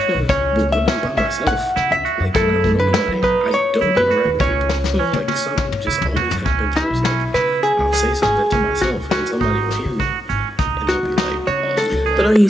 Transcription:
0.00 0.18 F#4 medium
0.00 0.13 C#5 medium
0.00 closed hi-hat medium
0.15 0.26 B1 medium
0.29 0.86 C#2 loud
0.29 0.66 C#4 medium
0.29 0.70 C#5 loud
0.29 0.71 C#5 medium
0.29 kick loud
0.29 closed hi-hat medium
0.58 closed hi-hat medium
0.72 1.16 E5 loud
0.72 1.14 E5 medium
0.88 1.07 C#4 medium
0.88 snare loud
0.88 closed hi-hat medium
1.03 1.26 C#3 medium
1.17 1.55 C#4 medium
1.17 1.30 E5 medium
1.17 1.25 E5 medium
1.17 kick medium
1.17 closed hi-hat medium
1.47 1.88 F#5 medium
1.47 1.91 F#5 loud
1.47 kick loud
1.47 closed hi-hat medium
1.76 1.88 C#3 medium
1.76 1.94 E4 medium
1.76 snare soft
1.76 closed hi-hat medium
1.90 2.02 C#2 medium
1.90 2.18 E5 medium
2.05 2.24 F#4 medium
2.05 closed hi-hat medium
2.20 2.31 F#2 medium
2.34 2.92 F#2 medium
2.34 2.72 E4 medium
2.34 2.76 A4 medium
2.34 2.80 A4 loud
2.34 kick loud
2.34 closed hi-hat medium
2.64 kick medium
2.64 closed hi-hat medium
2.79 3.19 B4 medium
2.79 3.23 B4 medium
2.93 3.12 E4 medium
2.93 snare loud
2.93 closed hi-hat medium
3.08 3.31 F#3 medium
3.23 3.60 D#4 medium
3.23 3.50 B4 medium
3.23 3.53 B4 medium
3.23 kick medium
3.23 closed hi-hat soft
3.51 3.93 C#5 medium
3.51 3.97 C#5 medium
3.51 closed hi-hat medium
3.81 3.93 F#3 medium
3.81 4.00 E4 medium
3.81 closed hi-hat medium
3.95 4.07 F#2 medium
3.95 4.36 B4 medium
3.95 4.40 B4 loud
4.11 4.29 F#4 medium
4.11 closed hi-hat medium
4.25 4.37 D#2 medium
4.39 4.97 C#2 loud
4.39 4.77 C#4 medium
4.39 5.82 C#5 medium
4.39 5.83 C#5 medium
4.39 kick loud
4.39 closed hi-hat medium
4.69 snare medium
4.84 snare soft
4.99 5.18 C#4 medium
5.13 5.36 C#3 medium
5.13 high tom medium
5.28 5.65 C#4 medium
5.28 high tom medium
5.57 kick loud
5.57 mid tom medium
5.72 mid tom medium
5.87 5.99 C#3 medium
5.87 6.06 E4 medium
6.02 6.13 C#2 medium
6.02 floor tom medium
6.16 6.35 F#4 medium
6.16 floor tom medium
6.31 6.43 F#2 medium
6.31 floor tom medium
6.45 6.80 C#2 medium
6.45 6.83 C#4 medium
6.45 kick medium
6.45 closed hi-hat medium
6.76 7.37 E4 medium
6.76 snare soft
6.76 closed hi-hat medium
6.90 7.24 B1 medium
7.04 7.23 C#4 medium
7.04 snare medium
7.04 closed hi-hat medium
7.34 7.69 C#3 medium
7.34 7.72 E4 medium
7.34 7.63 B4 medium
7.34 snare soft
7.34 closed hi-hat medium
7.63 8.22 G#4 medium
7.63 closed hi-hat medium
7.79 8.13 C#2 medium
7.93 8.12 G#4 medium
7.93 snare soft
7.93 closed hi-hat medium
8.23 8.34 G#1 medium
8.23 8.41 C#4 medium
8.23 8.83 G#4 loud
8.23 snare soft
8.23 closed hi-hat medium
8.52 8.75 C#2 medium
8.52 8.90 C#4 medium
8.52 kick medium
8.52 closed hi-hat medium
8.81 8.89 F#4 medium
8.81 kick medium
8.81 snare soft
8.81 closed hi-hat medium
8.97 9.19 C#2 medium
9.11 9.30 C#4 medium
9.11 9.96 F#4 medium
9.11 snare medium
9.11 closed hi-hat medium
9.41 9.75 G#1 medium
9.41 9.78 D#4 medium
9.41 kick medium
9.41 closed hi-hat medium
9.71 snare soft
9.71 closed hi-hat medium
9.85 10.08 C#3 medium
10.00 10.18 F#4 medium
10.00 kick medium
10.00 closed hi-hat medium
10.29 10.41 G#1 medium
10.29 10.48 C#4 medium
10.29 closed hi-hat medium
10.59 10.93 C#2 medium
10.59 10.96 D#4 medium
10.59 kick loud
10.59 closed hi-hat medium
10.88 11.49 F#4 medium
10.88 snare soft
10.88 closed hi-hat medium
11.03 11.37 C#2 medium
11.18 11.36 D#4 medium
11.18 snare loud
11.18 closed hi-hat medium
11.47 11.82 C#3 medium
11.47 11.85 F#4 medium
11.47 11.78 C#5 medium
11.47 closed hi-hat medium
11.77 12.32 A4 medium
11.77 snare soft
11.77 closed hi-hat medium
11.92 12.26 C#2 medium
12.06 12.25 G#4 medium
12.06 closed hi-hat medium

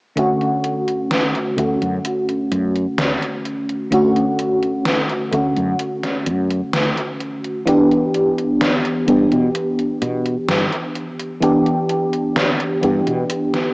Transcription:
0.16 1.52 D3 medium
0.16 1.52 A3 medium
0.16 1.53 C#4 medium
0.16 1.53 F#4 loud
0.16 closed hi-hat medium
0.41 closed hi-hat soft
0.64 closed hi-hat medium
0.88 closed hi-hat soft
1.11 snare loud
1.11 closed hi-hat medium
1.35 closed hi-hat soft
1.56 1.74 D2 medium
1.56 3.86 D3 medium
1.56 3.86 A3 medium
1.56 3.87 C#4 medium
1.56 3.87 F#4 medium
1.56 closed hi-hat medium
1.81 1.98 F#2 medium
1.81 closed hi-hat soft
2.05 closed hi-hat medium
2.29 closed hi-hat soft
2.51 2.85 F#2 medium
2.51 closed hi-hat medium
2.75 closed hi-hat soft
2.98 3.15 D2 medium
2.98 snare loud
2.98 closed hi-hat medium
3.22 closed hi-hat soft
3.45 closed hi-hat soft
3.69 closed hi-hat soft
3.90 5.26 D3 medium
3.90 5.27 A3 medium
3.90 5.27 C#4 medium
3.90 5.28 F#4 loud
3.90 closed hi-hat medium
4.16 closed hi-hat soft
4.39 closed hi-hat medium
4.63 closed hi-hat soft
4.85 snare loud
4.85 closed hi-hat medium
5.09 closed hi-hat soft
5.31 5.50 D2 medium
5.31 7.61 D3 medium
5.31 7.62 A3 medium
5.31 7.62 C#4 medium
5.31 7.62 F#4 medium
5.31 closed hi-hat medium
5.56 5.73 F#2 medium
5.56 closed hi-hat soft
5.79 closed hi-hat medium
6.03 snare soft
6.03 closed hi-hat soft
6.26 6.60 F#2 medium
6.26 closed hi-hat medium
6.50 closed hi-hat soft
6.73 6.90 D2 medium
6.73 snare loud
6.73 closed hi-hat medium
6.97 closed hi-hat soft
7.20 closed hi-hat soft
7.44 closed hi-hat soft
7.66 9.01 E3 medium
7.66 9.02 B3 medium
7.66 9.03 D4 medium
7.66 9.03 G4 loud
7.66 closed hi-hat medium
7.91 closed hi-hat soft
8.14 closed hi-hat medium
8.38 closed hi-hat soft
8.61 snare loud
8.61 closed hi-hat medium
8.85 closed hi-hat soft
9.06 9.25 G2 medium
9.06 11.36 E3 medium
9.06 11.37 B3 medium
9.06 11.37 D4 medium
9.06 11.38 G4 medium
9.06 closed hi-hat medium
9.32 9.48 B2 medium
9.32 closed hi-hat soft
9.55 closed hi-hat medium
9.79 closed hi-hat soft
10.02 10.35 B2 medium
10.02 closed hi-hat medium
10.26 closed hi-hat soft
10.49 10.65 G2 medium
10.49 snare loud
10.49 closed hi-hat medium
10.72 closed hi-hat soft
10.95 closed hi-hat soft
11.20 closed hi-hat soft
11.41 12.77 E3 loud
11.41 12.77 B3 medium
11.41 12.78 D4 medium
11.41 12.78 G4 loud
11.41 closed hi-hat medium
11.66 closed hi-hat soft
11.89 closed hi-hat medium
12.13 closed hi-hat soft
12.36 snare loud
12.36 closed hi-hat medium
12.60 closed hi-hat soft
12.81 13.00 G2 medium
12.81 13.73 E3 medium
12.81 13.73 B3 medium
12.81 13.73 D4 medium
12.81 13.73 G4 medium
12.81 closed hi-hat medium
13.07 13.23 B2 medium
13.07 closed hi-hat soft
13.30 closed hi-hat medium
13.54 snare soft
13.54 closed hi-hat soft

